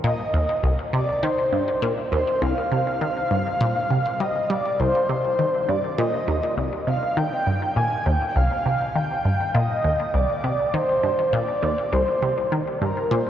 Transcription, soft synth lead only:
0.04 D#5
0.93 D5
1.23 C5
2.12 C5
2.42 F5
4.20 D#5
4.50 D5
4.79 C5
5.69 D5
5.99 D#5
6.88 F5
7.17 G5
7.76 G#5
8.06 G5
8.29 G5
8.36 F5
8.66 F5
8.95 G5
9.54 D#5
10.14 D5
10.73 C5
11.33 D5
11.92 C5
12.82 A#4
13.11 C5

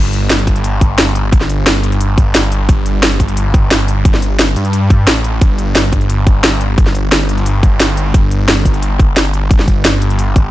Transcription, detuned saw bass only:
Already playing: G1
1.32 G1
2.18 G1
2.69 G1
4.05 G1
4.56 G2
5.07 A1
5.41 G1
6.78 G1
7.63 G1
8.14 G1
9.51 G1
10.36 G1

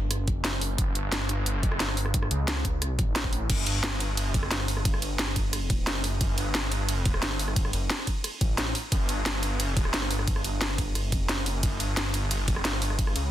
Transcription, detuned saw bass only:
Already playing: G1
0.19 F#1
0.44 F#1
0.78 F#1
0.95 G1
1.54 F#1
1.80 G1
2.31 C#2
3.16 A1
3.50 F#1
3.67 G1
4.26 F#1
4.51 G1
5.02 G1
5.87 F#1
6.21 F#1
6.38 G1
7.22 G1
7.73 F#1
8.41 A1
8.58 A1
8.92 F#1
9.09 G1
9.94 G1
10.45 G1
11.04 F#1
11.29 F#1
11.63 F#1
11.80 G1
12.39 F#1
12.65 G1
13.16 C#2

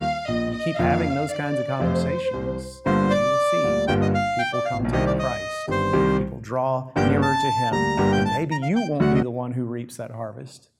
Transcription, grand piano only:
0.28 A#1 A#2
0.79 F2 D3 F3 A#3 F4
1.80 F2 C3 F3 A3 F4
2.34 C2 C3
2.86 G1 G2 D3 G3 A#3 F4
3.64 D2 D3 G3 A#3 F4
3.88 G1 G2 D3 G3 A#3 F4
4.73 A1
4.79 A#1
4.84 B1
4.92 C2 C3 D#3 G3 C4 G4
5.67 G1 G2 D#3 G3 C4 G4
5.93 C2 C3 D#3 G3 C4 G4
6.96 G1 G2 D3 G3 A#3 G4
7.71 D2 D3 G3 A#3 G4
7.97 G1 G2 D3 G3 A#3 G4
9.00 D2 D3 F#3 A3 F#4

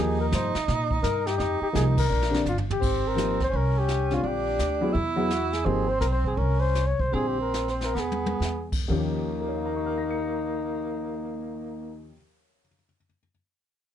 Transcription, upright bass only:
Already playing: D#2
0.32 G2
0.55 muted upright bass stroke
0.68 A#2
1.03 G2
1.40 F2
1.61 muted upright bass stroke
1.75 C2
2.10 A#1
2.46 G1
2.82 G#1
3.53 C2
4.23 A#1
4.59 D2
4.95 E2
5.66 G#1
6.01 B1
6.37 C2
6.99 C2
7.13 A#1
7.95 E2
8.40 E2
8.90 D#2

